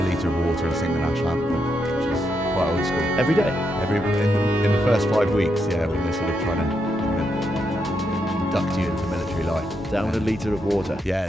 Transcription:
Already playing: double bass F#1, grand piano F#2 C#3 C#4 E4 A4, string section E3 C#4 C#5, cello D#4, viola F#4
0.08 grand piano C#4, marimba A4
0.23 double bass E1, grand piano E2, marimba C#4, cello C#4, viola G#4, string section B4
0.39 marimba E4, grand piano B4
0.55 grand piano G#4, viola A4, marimba B4
0.71 marimba C#4, grand piano C#4
0.86 grand piano B2, marimba E4, viola G#4
1.02 marimba G#4, grand piano B4
1.18 marimba C#4, grand piano G#4
1.33 grand piano C#4, marimba G#4
1.48 grand piano B2, cello C#4, marimba E4, viola C#5
1.65 marimba C#4, grand piano B4
1.81 grand piano G#4, marimba B4, viola B4
1.97 grand piano C#4, marimba E4
2.13 double bass F#1, grand piano F#2, cello E4, string section F#4 A4, marimba F#4, viola A4
2.28 marimba A4, grand piano A4
2.44 grand piano F#4, marimba E5
2.60 grand piano C#4, marimba F#4
2.75 grand piano C#3, cello F#4, marimba A4, viola B4
2.90 grand piano A4, marimba C#5
3.06 marimba F#4, grand piano F#4, viola A4
3.22 grand piano C#4, marimba C#5
3.38 grand piano C#3, cello E4, marimba A4, viola B4
3.54 marimba F#4, grand piano A4
3.70 grand piano F#4, viola A4, marimba E5
3.86 grand piano C#4, marimba A4
4.02 double bass G#1, grand piano G#2, cello D#4, string section D#4 G#4 B4, marimba G#4, viola G#4
4.17 marimba B4, grand piano B4
4.32 grand piano D#4, viola F#4, marimba G#5
4.48 grand piano B3, marimba G#4
4.64 grand piano D#3, marimba B4
4.81 grand piano B4
4.96 cello C#4, grand piano D#4, marimba G#4
5.11 grand piano B3, marimba D#5
5.27 grand piano D#3, cello B3, viola G#4, marimba B4
5.43 marimba G#4, grand piano B4
5.58 grand piano D#4, marimba G#5
5.74 grand piano B3, marimba B4
5.90 double bass F#1, grand piano F#2, cello C#4, string section E4 C#5 A5, marimba F#4, viola A4
6.05 marimba A4, grand piano A4
6.21 grand piano E4, marimba E5
6.37 grand piano C#4, marimba F#4
6.53 grand piano C#3, cello A3, marimba A4
6.70 grand piano A4, marimba C#5
6.85 grand piano E4, marimba F#4
7.01 grand piano C#4, marimba C#5
7.18 grand piano C#3, marimba A4, viola B4
7.23 cello G#3
7.35 marimba F#4, grand piano A4
7.52 grand piano E4, marimba E5
7.69 grand piano C#4, marimba A4
7.86 grand piano F#2, cello G#3, marimba F#4, viola C#5
8.04 marimba A4, grand piano A4
8.21 grand piano E4, marimba E5
8.39 grand piano C#4, marimba F#4
8.57 grand piano C#3, cello F#3, marimba A4
8.74 grand piano A4, marimba C#5
8.91 grand piano E4, marimba F#4
9.08 grand piano C#4, marimba C#5
9.26 grand piano C#3, marimba A4
9.43 marimba F#4, grand piano A4
9.61 grand piano E4, marimba E5
9.78 grand piano C#4, marimba A4
9.93 double bass F#1, grand piano F#2, cello A3, string section E4 C#5 A5
10.17 grand piano C#3
10.40 grand piano C#4
10.61 cello G#3, grand piano E4
10.83 grand piano F#4

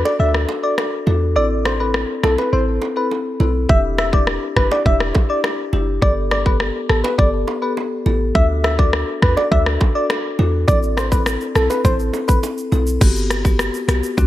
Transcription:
Already playing: marimba D4 F#4 A4
0.05 soft synth lead D5, high bongo
0.19 808-style bass D2, marimba D4 F#4 A4, soft synth lead E5
0.34 cross-stick
0.49 high bongo
0.63 marimba D4 F#4 A4, soft synth lead D5
0.78 cross-stick, high bongo
1.07 808-style bass E2, marimba D4 F#4 A4, low bongo
1.36 808-style bass A1, marimba C4 E4 A4, soft synth lead D5
1.65 soft synth lead C5, cross-stick, high bongo
1.80 marimba C4 E4 A4, soft synth lead B4
1.94 cross-stick
2.23 808-style bass B1, marimba C4 E4 A4, soft synth lead A4, cross-stick, low bongo
2.38 soft synth lead B4, high bongo
2.53 808-style bass A1, marimba C4 E4 A4, soft synth lead C5
2.82 high bongo
2.96 marimba C4 E4 A4, soft synth lead B4
3.11 high bongo
3.40 808-style bass B1, marimba C4 E4 A4, low bongo
3.69 808-style bass E1, marimba D4 E4 G4, soft synth lead E5, kick
3.98 soft synth lead E5, cross-stick, high bongo
4.13 marimba D4 E4 G4, soft synth lead D5, kick
4.27 cross-stick
4.56 808-style bass F#1, marimba D4 E4 G4, soft synth lead B4, kick, cross-stick
4.71 soft synth lead D5, high bongo
4.86 808-style bass E1, marimba D4 E4 G4, soft synth lead E5, kick
5.00 cross-stick
5.15 kick, high bongo
5.29 marimba D4 E4 G4, soft synth lead D5
5.44 cross-stick, high bongo
5.73 808-style bass F#1, marimba D4 E4 G4, low bongo
6.02 808-style bass G1, marimba B3 G4 A4, soft synth lead D5, kick
6.31 soft synth lead D5, cross-stick, high bongo
6.46 marimba B3 G4 A4, soft synth lead B4, kick
6.60 cross-stick
6.89 808-style bass A1, marimba B3 G4 A4, soft synth lead A4, cross-stick
7.04 soft synth lead B4, high bongo
7.18 808-style bass G1, marimba B3 G4 A4, soft synth lead D5, kick
7.48 high bongo
7.62 marimba B3 G4 A4, soft synth lead B4
7.77 high bongo
8.06 808-style bass A1, marimba B3 G4 A4, low bongo
8.35 808-style bass D2, marimba D4 F#4 A4, soft synth lead E5, kick
8.64 soft synth lead E5, cross-stick, high bongo
8.79 marimba D4 F#4 A4, soft synth lead D5, kick
8.93 cross-stick
9.22 808-style bass E2, marimba D4 F#4 A4, soft synth lead B4, kick, cross-stick
9.37 soft synth lead D5, high bongo
9.51 808-style bass D2, marimba D4 F#4 A4, soft synth lead E5, kick
9.66 cross-stick
9.81 kick, high bongo
9.95 marimba D4 F#4 A4, soft synth lead D5
10.10 cross-stick, high bongo
10.39 808-style bass E2, marimba D4 F#4 A4, low bongo
10.68 808-style bass A1, marimba C4 E4 A4, soft synth lead D5, kick, shaker
10.83 shaker
10.97 soft synth lead C5, cross-stick, high bongo, shaker
11.12 marimba C4 E4 A4, soft synth lead B4, kick, shaker
11.26 cross-stick, shaker
11.41 shaker
11.55 808-style bass B1, marimba C4 E4 A4, soft synth lead A4, cross-stick, shaker
11.70 soft synth lead B4, high bongo, shaker
11.85 808-style bass A1, marimba C4 E4 A4, soft synth lead C5, kick, shaker
11.99 shaker
12.13 high bongo, shaker
12.28 marimba C4 E4 A4, soft synth lead B4, kick, shaker
12.43 high bongo, shaker
12.58 shaker
12.72 808-style bass B1, marimba C4 E4 A4, low bongo, shaker
12.87 shaker
13.01 808-style bass G1, marimba B3 F#4 G4, kick, crash, shaker
13.16 shaker
13.30 cross-stick, closed hi-hat, shaker
13.45 marimba B3 F#4 G4, kick, shaker
13.59 cross-stick, shaker
13.74 shaker
13.88 808-style bass B1, marimba B3 F#4 G4, cross-stick, closed hi-hat, shaker
14.03 shaker
14.17 808-style bass D2, marimba C4 D4 F#4, kick, shaker

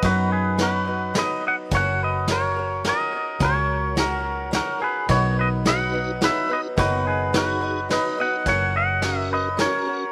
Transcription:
0.02 fingered electric bass F#2, steel-string acoustic guitar B2 D#3 F#3 B3 D#4 B4, clean electric guitar F#4 B4, kick, ride
0.32 clean electric guitar G#4 B4
0.58 steel-string acoustic guitar F#3 B3 D#4 B4, snare, ride
0.62 clean electric guitar F#4 B4
0.85 steel-string acoustic guitar F#3 B3 D#4 B4
1.14 steel-string acoustic guitar F#3 B3 D#4 B4, snare, ride
1.18 clean electric guitar B4 D#5
1.47 clean electric guitar D#5 F#5
1.71 fingered electric bass F#1, steel-string acoustic guitar F#3 C#4 F#4 A#4, clean electric guitar C#5, kick, ride
1.77 clean electric guitar F#5
2.03 clean electric guitar B4 D#5
2.27 steel-string acoustic guitar F#3 C#4 F#4 A#4, clean electric guitar A#4, snare, ride
2.33 clean electric guitar C#5
2.56 steel-string acoustic guitar C#4 F#4 A#4
2.84 steel-string acoustic guitar F#3 C#4 F#4 A#4, clean electric guitar A#4, snare, ride
2.89 clean electric guitar D#5
3.13 steel-string acoustic guitar C#4 F#4 A#4
3.40 fingered electric bass C#2, steel-string acoustic guitar F#3 C#4 F#4 A#4, clean electric guitar A#4, kick, ride
3.45 clean electric guitar C#5
3.96 steel-string acoustic guitar F#3 C#4 F#4 A#4, clean electric guitar F#4, snare, ride
4.00 clean electric guitar A#4
4.51 steel-string acoustic guitar F#3 C#4 F#4 A#4, clean electric guitar F#4, snare, ride
4.56 clean electric guitar A#4
4.80 steel-string acoustic guitar C#4 F#4 A#4, clean electric guitar G#4
4.84 clean electric guitar B4
5.08 fingered electric bass B1, steel-string acoustic guitar B2 D#3 F#3 B3 D#4 B4, clean electric guitar F#4 C#5, kick, ride
5.39 clean electric guitar B4 D#5
5.65 steel-string acoustic guitar F#3 B3 D#4 B4, tonewheel organ D#4 F#4 B4, clean electric guitar D#5, snare, ride
5.69 clean electric guitar F#5
5.92 steel-string acoustic guitar F#3 B3 D#4 B4
6.21 steel-string acoustic guitar F#3 B3 D#4 B4, tonewheel organ D#4 F#4 B4, clean electric guitar B4, snare, ride
6.25 clean electric guitar E5
6.48 steel-string acoustic guitar F#3 B3 D#4 B4, clean electric guitar B4
6.53 clean electric guitar D#5
6.77 fingered electric bass F#1, steel-string acoustic guitar B2 D#3 F#3 B3 D#4 B4, clean electric guitar F#4, kick, ride
6.81 clean electric guitar B4
7.07 clean electric guitar G#4 B4
7.33 steel-string acoustic guitar F#3 B3 D#4 B4, tonewheel organ D#4 F#4 G#4, clean electric guitar F#4, snare, ride
7.38 clean electric guitar B4
7.61 steel-string acoustic guitar F#3 B3 D#4 B4
7.89 steel-string acoustic guitar F#3 B3 D#4 B4, tonewheel organ D#4 F#4 B4, clean electric guitar B4 D#5, snare, ride
8.17 steel-string acoustic guitar F#3 B3 D#4 B4, clean electric guitar D#5
8.21 clean electric guitar F#5
8.46 fingered electric bass F#1, steel-string acoustic guitar F#3 C#4 F#4 A#4, clean electric guitar C#5 F#5, kick, ride
8.76 clean electric guitar D#5 F#5
9.02 steel-string acoustic guitar F#3 C#4 F#4 A#4, tonewheel organ C#4 F#4 A#4, snare, ride
9.17 clean electric guitar E5
9.33 clean electric guitar B4 D#5
9.57 steel-string acoustic guitar F#3 C#4 F#4 A#4, tonewheel organ C#4 F#4 A#4, clean electric guitar A#4, snare, ride
9.61 clean electric guitar C#5
9.86 steel-string acoustic guitar C#4 F#4 A#4

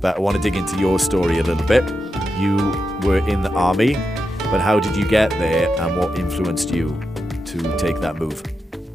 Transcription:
0.30 upright bass D2, nylon-string guitar D3, bouzouki F4
0.55 bouzouki G4
0.77 nylon-string guitar D4 E4 F4, bouzouki A4
1.23 upright bass D2, nylon-string guitar F3, bouzouki A#4
1.28 bouzouki A4
1.34 bouzouki A#4
1.45 bouzouki A4
1.67 nylon-string guitar D4 E4 F4, bouzouki A#4
2.13 upright bass G1, nylon-string guitar G3, bouzouki A4
2.21 bouzouki A#4
2.26 bouzouki A4
2.58 nylon-string guitar D4 G4 A#4, bouzouki G4
3.05 upright bass D2, nylon-string guitar D3, bouzouki G4
3.51 nylon-string guitar D4 G4 A#4
3.94 upright bass A1, nylon-string guitar A3, bouzouki E4
4.17 bouzouki G4
4.40 nylon-string guitar E4 C#5, bouzouki A4
4.84 upright bass C#2, nylon-string guitar E3, bouzouki A#4
5.31 nylon-string guitar E4 A4 C#5, bouzouki A4
5.53 bouzouki C#5
5.76 upright bass D2, nylon-string guitar D3, bouzouki D5
6.22 nylon-string guitar D4 F4 A4
6.69 upright bass A1, nylon-string guitar A3
7.16 nylon-string guitar D4 F4 A4
7.63 upright bass D2, nylon-string guitar D3 A3 D4 F4 A4, bouzouki D5

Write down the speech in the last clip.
But I want to dig into your story a little bit. You were in the army, but how did you get there and what influenced you to take that move?